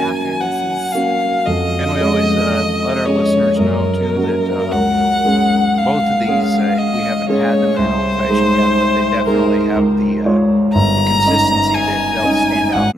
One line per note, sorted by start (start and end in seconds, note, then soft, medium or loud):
0.00 1.49 F#2 soft
0.00 0.94 A#3 soft
0.00 0.95 C#4 soft
0.00 0.95 F#4 soft
0.00 0.42 G#5 medium
0.41 0.93 F#5 soft
0.92 1.42 A#3 soft
0.92 1.43 C#4 soft
0.92 1.43 F#4 soft
0.92 1.47 F5 soft
1.46 1.98 F2 soft
1.46 3.07 D#5 medium
2.00 3.02 G#3 soft
2.00 3.03 C#4 soft
2.00 3.03 G#4 soft
3.05 3.55 G#3 soft
3.05 3.56 C#4 soft
3.05 3.56 G#4 soft
3.05 3.59 C#5 soft
3.59 4.14 F#2 soft
3.59 4.74 A#4 soft
4.16 4.69 A#3 soft
4.16 4.69 C#4 soft
4.16 4.69 F#4 soft
4.72 5.24 C#2 soft
4.72 5.80 F#5 medium
5.25 6.24 G#3 soft
5.25 6.24 C#4 soft
5.25 6.25 G#4 soft
5.78 6.79 F5 soft
6.28 7.25 G#3 soft
6.28 7.25 C#4 soft
6.28 7.25 G#4 soft
6.78 7.29 D#5 medium
7.28 7.74 G#3 soft
7.28 7.75 C#4 soft
7.28 7.75 G#4 soft
7.28 7.78 C#5 medium
7.76 8.27 C2 soft
7.76 9.26 C5 medium
8.29 9.23 G#3 soft
8.29 9.24 D#4 soft
8.29 9.24 G#4 soft
9.26 9.71 G#3 soft
9.26 9.71 D#4 soft
9.26 9.72 G#4 soft
9.26 9.74 A#4 medium
9.75 10.23 C#2 medium
10.25 10.71 G#3 soft
10.25 10.71 F4 soft
10.25 10.72 C#5 soft
10.73 11.24 G1 medium
10.73 11.75 A#5 medium
11.26 12.21 C#4 soft
11.26 12.21 D#4 soft
11.26 12.21 D#5 soft
11.74 12.75 G#5 medium
12.24 12.70 C#4 soft
12.24 12.70 D#4 soft
12.24 12.70 D#5 soft
12.74 12.93 G#1 medium
12.74 12.93 F#5 medium